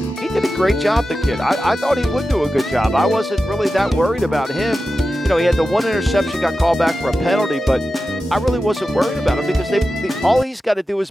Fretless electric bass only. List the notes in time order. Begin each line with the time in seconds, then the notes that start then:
0.30 D2
0.56 D2
0.70 D3
1.24 D2
1.64 F2
1.91 E2
2.04 G1
2.44 G1
2.71 G1
2.84 G2
3.38 G1
3.78 B1
3.92 D2
4.04 D#2
4.18 D2
4.58 D2
4.86 D2
4.99 D3
5.52 D2
5.93 F2
6.06 D#2
6.20 E2
6.33 D#2
6.73 D#2
7.00 D#2
7.13 D#3
7.67 D#2
8.07 G2
8.21 E2
8.34 D#2
8.48 D2
8.88 D2
9.15 D2
9.28 D3
9.82 D2
10.22 F2
10.36 A1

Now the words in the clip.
He did a great job, the kid. I, I thought he would do a good job. I wasn't really that worried about him you know, he had the one interception, got called back for a penalty, but I really wasn't worried about him because they've the, all he's got to do is